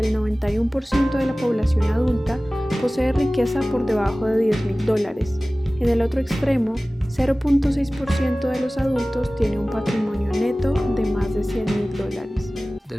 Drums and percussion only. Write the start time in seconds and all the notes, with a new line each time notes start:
0.03 closed hi-hat
0.48 kick, closed hi-hat
0.93 finger snap, snare, closed hi-hat
1.19 snare
1.37 snare, closed hi-hat
1.63 kick
1.82 closed hi-hat
2.08 kick
2.26 kick, closed hi-hat
2.70 finger snap, snare, closed hi-hat
3.16 kick, closed hi-hat
3.45 snare
3.61 closed hi-hat
3.89 closed hi-hat
4.06 kick, closed hi-hat
4.52 finger snap, snare, closed hi-hat
4.78 snare
4.97 closed hi-hat
5.21 kick
5.41 closed hi-hat
5.66 kick
5.85 kick, closed hi-hat
6.29 finger snap, snare, closed hi-hat
6.77 closed hi-hat
7.01 kick
7.18 kick, closed hi-hat
7.47 closed hi-hat
7.64 kick, closed hi-hat
7.91 snare
8.10 finger snap, snare, closed hi-hat
8.54 snare, closed hi-hat
8.79 kick
8.98 closed hi-hat
9.24 kick
9.42 kick, closed hi-hat
9.86 finger snap, snare, closed hi-hat
10.33 closed hi-hat
10.76 kick, closed hi-hat
11.04 closed hi-hat
11.21 kick, closed hi-hat
11.48 snare
11.67 finger snap, snare, closed hi-hat
11.93 snare
12.11 closed hi-hat
12.37 kick
12.56 closed hi-hat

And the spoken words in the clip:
el 91% de la población adulta posee riqueza por debajo de 10 mil dólares. En el otro extremo, 0.6% de los adultos tiene un patrimonio neto de más de 100 mil dólares. There